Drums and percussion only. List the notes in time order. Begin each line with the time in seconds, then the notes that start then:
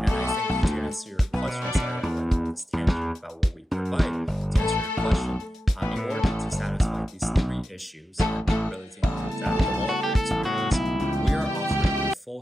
0.07 kick, closed hi-hat
0.35 closed hi-hat
0.49 closed hi-hat
0.63 kick, snare
0.91 closed hi-hat
1.06 closed hi-hat
1.19 kick, snare, closed hi-hat
1.34 closed hi-hat
1.47 closed hi-hat
1.62 closed hi-hat
1.75 kick, snare
1.89 closed hi-hat
2.03 open hi-hat
2.17 closed hi-hat
2.31 kick, closed hi-hat
2.45 closed hi-hat
2.59 closed hi-hat
2.73 closed hi-hat
2.87 kick, snare
3.01 closed hi-hat
3.15 closed hi-hat
3.30 closed hi-hat
3.43 kick, snare, closed hi-hat
3.72 closed hi-hat
3.85 closed hi-hat
3.99 kick, snare
4.13 closed hi-hat
4.28 open hi-hat
4.41 closed hi-hat
4.56 kick, closed hi-hat
4.83 closed hi-hat
4.98 closed hi-hat
5.12 kick, snare
5.26 closed hi-hat
5.40 closed hi-hat
5.54 closed hi-hat
5.68 kick, snare, closed hi-hat
5.82 closed hi-hat
5.96 closed hi-hat
6.10 closed hi-hat
6.24 kick, snare
6.52 open hi-hat
6.66 closed hi-hat
6.80 kick, closed hi-hat
6.94 closed hi-hat
7.08 closed hi-hat
7.22 closed hi-hat
7.36 kick, snare
7.64 closed hi-hat
7.78 closed hi-hat
8.20 kick, snare, crash
8.48 kick, snare, crash
9.04 kick, crash
9.18 closed hi-hat
9.31 closed hi-hat
9.45 closed hi-hat
9.59 kick, snare
9.74 closed hi-hat
9.88 open hi-hat
10.02 closed hi-hat
10.15 kick, snare, closed hi-hat
10.30 closed hi-hat
10.43 closed hi-hat
10.58 closed hi-hat
10.72 kick, snare
10.86 closed hi-hat
11.00 closed hi-hat
11.13 closed hi-hat
11.27 kick, closed hi-hat
11.41 closed hi-hat
11.55 closed hi-hat
11.69 closed hi-hat
11.84 kick, snare
11.98 closed hi-hat